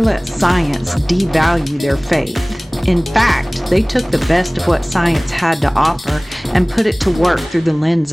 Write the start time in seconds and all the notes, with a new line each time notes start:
0.04 F1, kick, tambourine
0.17 tambourine
0.27 F1, open hi-hat
0.40 F1, tambourine
0.50 kick, snare
0.64 tambourine
0.73 open hi-hat
0.86 F2, tambourine
0.97 F1, kick, tambourine
1.10 tambourine
1.20 F1, open hi-hat
1.33 tambourine
1.43 F1, kick, snare, tambourine
1.57 tambourine
1.67 open hi-hat
1.79 D#4, tambourine
1.90 F1 D#4, kick, tambourine
2.03 tambourine
2.13 F1, open hi-hat
2.27 tambourine
2.36 F4, kick, snare, tambourine
2.49 F4, tambourine
2.60 open hi-hat
2.72 F1, tambourine
2.83 F1, kick, tambourine
2.96 tambourine
3.06 G#1 G#4, open hi-hat
3.19 G#4, kick, tambourine
3.29 F1, kick, snare, tambourine
3.43 tambourine
3.53 F1, open hi-hat
3.66 tambourine
3.76 F1, kick, tambourine
3.89 tambourine
3.99 F1, open hi-hat
4.12 F1, tambourine
4.22 kick, snare, tambourine
4.36 tambourine
4.46 open hi-hat
4.58 F2, tambourine
4.69 F1, kick, tambourine
4.82 tambourine
4.92 F1, open hi-hat
5.06 tambourine
5.15 F1, kick, snare, tambourine
5.29 tambourine
5.39 open hi-hat
5.52 tambourine
5.62 F1, kick, tambourine
5.75 tambourine
5.85 F1, open hi-hat
5.99 tambourine
6.08 kick, snare, tambourine
6.22 tambourine
6.31 snare, open hi-hat
6.44 F1, tambourine
6.55 F1, kick, tambourine
6.68 tambourine
6.78 open hi-hat
6.91 kick, tambourine
7.01 F1, kick, snare, tambourine
7.14 G#1, high tom, tambourine
7.25 open hi-hat
7.37 snare, tambourine
7.71 open hi-hat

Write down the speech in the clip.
let science devalue their faith. In fact, they took the best of what science had to offer and put it to work through the lens